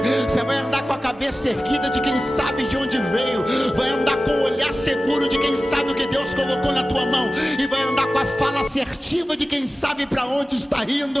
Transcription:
0.00 0.97 A2 medium
0.00 0.39 C#4 medium
0.00 0.42 A4 loud
0.00 0.84 C#5 loud
0.00 0.98 E5 medium
0.45 0.75 E4 loud
0.73 1.01 D4 medium
1.02 1.14 C#4 medium
1.28 2.95 D2 medium
1.28 2.89 A3 medium
1.28 2.89 D4 medium
1.28 2.89 A4 medium
1.56 2.07 F#5 loud
2.12 2.24 B5 loud
2.39 2.94 A5 loud
2.92 4.56 E2 medium
2.92 3.73 A3 medium
2.92 3.72 C#4 medium
2.92 3.72 A4 medium
2.92 3.21 G5 loud
3.19 3.74 E5 loud
3.74 4.53 A3 medium
3.74 4.53 C#4 medium
3.74 4.54 A4 medium
3.74 4.53 G5 loud
4.54 6.14 F#2 medium
4.54 6.13 A3 medium
4.54 6.13 D4 medium
4.54 6.13 A4 medium
4.82 5.07 A5 loud
5.08 5.34 B5 loud
5.35 5.47 C#6 loud
5.62 6.17 B5 medium
6.15 7.46 D2 medium
6.15 6.94 F#3 medium
6.15 6.94 D4 medium
6.15 6.95 A4 medium
6.15 6.44 A5 loud
6.43 6.99 F#5 loud
6.95 7.48 F#3 medium
6.95 7.48 D4 medium
6.95 7.48 A4 medium
6.95 7.75 A5 loud
7.76 8.68 A2 medium
7.76 8.54 E3 medium
7.76 8.53 C#4 medium
7.76 8.53 A4 medium
7.76 8.04 C#6 loud
8.03 8.56 A5 loud
8.57 8.68 E3 medium
8.57 8.68 C#4 medium
8.57 8.68 A4 medium
8.57 8.68 C#6 loud

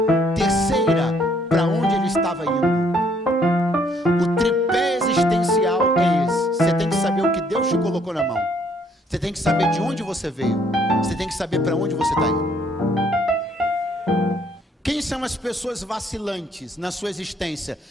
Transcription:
0.08 0.34 E3 medium
0.08 0.34 E4 medium
0.08 0.35 E5 medium
0.40 0.66 G3 medium
0.40 0.66 G4 medium
0.40 0.66 G5 medium
0.72 0.85 A3 medium
0.72 0.85 A4 medium
0.72 0.85 A5 medium
0.87 1.14 E3 medium
0.87 1.14 E4 medium
0.87 1.14 E5 medium
1.19 1.45 A#3 medium
1.19 1.46 A#4 medium
1.19 1.46 A#5 medium
1.51 1.77 E3 medium
1.51 1.77 E4 medium
1.51 1.77 E5 medium
1.83 2.09 G3 medium
1.83 2.09 G4 medium
1.83 2.09 G5 medium
2.15 2.41 E4 medium
2.15 2.41 E5 medium
2.15 2.41 E6 medium
2.46 2.59 C4 medium
2.46 2.60 C5 medium
2.46 2.60 C6 medium
2.62 2.88 F3 medium
2.62 2.89 F4 medium
2.62 2.89 F5 medium
2.94 3.20 A3 medium
2.94 3.20 A4 medium
2.94 3.20 A5 medium
3.26 3.39 C4 medium
3.26 3.39 C5 medium
3.26 3.39 C6 medium
3.42 3.68 F3 medium
3.42 3.68 F4 medium
3.42 3.68 F5 medium
3.74 4.00 D4 medium
3.74 4.00 D5 medium
3.74 4.00 D6 medium
4.05 4.31 F3 medium
4.05 4.32 F4 medium
4.05 4.32 F5 medium
4.37 4.63 A#3 medium
4.37 4.63 A#4 medium
4.37 4.64 A#5 medium
4.69 4.95 F#4 medium
4.69 4.95 F#5 medium
4.69 4.95 F#6 medium
5.01 5.14 C4 medium
5.01 5.14 C5 medium
5.01 5.14 C6 medium
5.16 5.43 F3 medium
5.16 5.43 F4 medium
5.16 5.43 F5 medium
5.48 5.74 A3 medium
5.48 5.75 A4 medium
5.48 5.75 A5 medium
5.80 5.93 C4 medium
5.80 5.93 C5 medium
5.80 5.94 C6 medium
5.96 6.22 F3 medium
5.96 6.22 F4 medium
5.96 6.22 F5 medium
6.28 6.54 A#3 medium
6.28 6.54 A#4 medium
6.28 6.54 A#5 medium
6.60 6.86 E3 medium
6.60 6.86 E4 medium
6.60 6.86 E5 medium
6.91 7.18 G3 medium
6.91 7.18 G4 medium
6.91 7.18 G5 medium
7.23 7.49 E4 medium
7.23 7.50 E5 medium
7.23 7.50 E6 medium
7.55 7.68 C4 medium
7.55 7.68 C5 medium
7.55 7.69 C6 medium
7.71 7.92 F3 soft
7.71 7.92 A3 soft
7.71 7.93 E4 medium
8.19 8.34 E5 medium
8.35 8.80 F5 medium
9.46 9.92 E3 medium
9.46 9.92 G#3 medium
9.46 9.92 D4 medium
9.46 9.62 F5 medium
9.63 10.07 G#5 medium
10.42 10.88 A2 medium
10.42 10.88 G3 soft
10.42 10.88 C4 medium
10.74 10.89 G5 medium
10.89 11.04 A2 soft
10.89 11.04 G3 soft
10.89 11.04 C4 medium
10.89 11.34 A5 medium
11.53 11.98 C3 medium
11.53 11.99 D#3 soft
11.53 11.99 A#3 medium
12.01 12.16 A#5 loud
12.13 12.77 F2 medium
12.13 12.15 B5 medium
12.17 12.77 D#3 medium
12.17 12.78 A3 medium
12.17 12.62 C6 medium
12.79 13.01 A#2 medium
12.79 13.01 D3 soft
12.79 13.02 G3 medium
12.97 13.12 G5 medium
13.12 13.28 F5 medium
13.28 13.58 E5 medium
13.60 14.04 F5 medium
14.07 14.29 G2 medium
14.07 14.29 F3 medium
14.07 14.29 A#3 medium
14.07 14.52 G5 medium

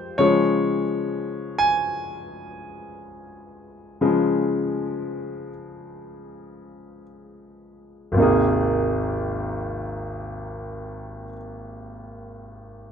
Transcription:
0.00 0.15 F2 medium
0.00 0.16 F3 medium
0.00 0.16 G#3 medium
0.00 0.17 F4 medium
0.00 0.16 G4 medium
0.00 0.15 C5 medium
0.18 0.81 C#3 soft
0.18 0.82 F3 soft
0.18 0.82 G#3 soft
0.18 1.64 C#5 medium
1.58 7.03 G#5 medium
4.01 5.48 C#3 soft
4.01 5.48 F3 soft
4.01 5.48 G#3 soft
8.12 11.24 G#1 soft
8.12 11.26 D#2 soft
8.16 11.29 C3 soft
8.16 11.31 A#3 soft
8.16 11.33 D#4 soft
8.22 11.35 G#4 soft

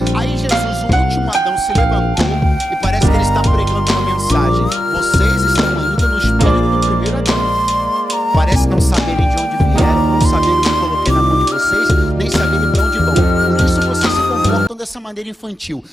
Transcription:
0.00 0.88 A#1 medium
0.00 2.99 G3 medium
0.00 3.00 C4 soft
0.00 3.00 D4 medium
0.07 closed hi-hat medium
0.49 0.89 F5 medium
0.49 snare loud
0.49 clap medium
0.49 closed hi-hat medium
0.89 1.27 C2 loud
0.89 1.36 F#5 loud
0.89 kick medium
0.89 closed hi-hat medium
1.33 1.69 G5 loud
1.33 closed hi-hat medium
1.58 muted fretless electric bass stroke soft
1.70 1.76 G5 medium
1.75 2.12 A#1 medium
1.75 2.57 F5 medium
1.75 kick loud
1.75 closed hi-hat medium
2.14 2.54 D2 loud
2.14 2.22 A5 medium
2.14 closed hi-hat medium
2.20 3.04 G5 loud
2.20 snare loud
2.20 clap medium
2.42 kick medium
2.60 closed hi-hat medium
2.83 3.00 F#1 medium
2.83 closed hi-hat medium
3.01 4.26 G1 loud
3.01 6.36 G3 medium
3.01 6.38 G3 medium
3.01 6.37 D4 medium
3.01 6.38 F4 medium
3.01 6.38 G4 medium
3.01 6.38 A#4 medium
3.01 13.13 D5 medium
3.01 kick loud
3.01 closed hi-hat loud
3.05 6.38 A#4 medium
3.05 3.13 D#5 medium
3.05 3.49 A#5 loud
3.14 6.43 F5 medium
3.44 4.33 C6 loud
3.44 kick medium
3.44 closed hi-hat medium
3.67 closed hi-hat soft
3.87 snare loud
3.87 clap medium
3.87 closed hi-hat medium
4.30 4.66 A#1 loud
4.30 4.75 D6 medium
4.30 closed hi-hat medium
4.72 5.99 F6 loud
4.72 closed hi-hat medium
4.96 muted fretless electric bass stroke medium
5.14 5.57 C2 medium
5.14 kick loud
5.14 closed hi-hat medium
5.55 5.93 D2 loud
5.55 snare loud
5.55 clap medium
5.55 closed hi-hat medium
5.98 6.44 F6 loud
5.98 kick medium
5.98 closed hi-hat medium
6.23 6.39 A1 medium
6.39 7.87 A#1 loud
6.39 9.76 G#3 medium
6.39 9.74 A#3 medium
6.39 9.75 A#3 medium
6.39 9.74 F4 medium
6.39 9.75 A#4 medium
6.39 7.01 D6 loud
6.39 kick loud
6.39 closed hi-hat loud
6.43 9.76 G#4 medium
6.43 9.77 C5 medium
6.43 9.77 D5 medium
6.82 closed hi-hat medium
7.06 closed hi-hat soft
7.26 8.08 C6 loud
7.26 snare loud
7.26 clap medium
7.26 closed hi-hat medium
7.68 closed hi-hat medium
8.08 8.14 C6 medium
8.08 closed hi-hat medium
8.13 8.53 A#5 loud
8.35 muted fretless electric bass stroke medium
8.35 kick medium
8.52 8.95 C2 medium
8.52 8.64 G#5 medium
8.52 kick loud
8.52 closed hi-hat medium
8.78 kick loud
8.94 9.31 A#1 medium
8.94 9.77 G5 medium
8.94 snare loud
8.94 clap medium
8.94 closed hi-hat medium
9.19 kick medium
9.38 closed hi-hat medium
9.60 9.76 D2 medium
9.60 kick loud
9.75 11.02 D#2 loud
9.75 13.12 A#3 medium
9.75 13.11 D#4 medium
9.75 13.13 D#4 medium
9.75 13.13 F4 medium
9.75 14.67 G4 medium
9.75 kick loud
9.75 closed hi-hat loud
9.81 13.14 G4 medium
9.81 13.15 D5 medium
9.81 10.27 A#5 loud
10.21 kick loud
10.21 closed hi-hat medium
10.25 11.08 C6 loud
10.43 closed hi-hat medium
10.63 snare loud
10.63 clap loud
10.63 closed hi-hat medium
11.06 11.43 C2 loud
11.06 11.53 D6 loud
11.06 closed hi-hat medium
11.47 closed hi-hat medium
11.52 12.09 F6 loud
11.72 muted fretless electric bass stroke soft
11.90 12.26 D2 loud
11.90 kick loud
11.90 closed hi-hat medium
12.32 12.69 D#2 medium
12.32 snare loud
12.32 clap medium
12.32 closed hi-hat medium
12.36 12.74 F6 loud
12.74 kick medium
12.74 closed hi-hat medium
12.79 14.08 F6 loud
12.99 13.15 E2 medium
13.15 14.40 F2 loud
13.15 14.67 F3 medium
13.15 14.67 C4 medium
13.15 14.67 D#4 medium
13.15 14.67 G4 medium
13.15 14.67 A5 medium
13.15 kick loud
13.15 closed hi-hat loud
13.20 14.67 A4 medium
13.20 14.67 D#5 medium
13.59 kick loud
13.59 closed hi-hat medium
13.82 closed hi-hat soft
14.01 snare loud
14.01 clap medium
14.01 closed hi-hat medium
14.06 14.51 D#6 loud
14.44 14.67 G2 medium
14.44 closed hi-hat medium
14.49 14.67 F6 loud

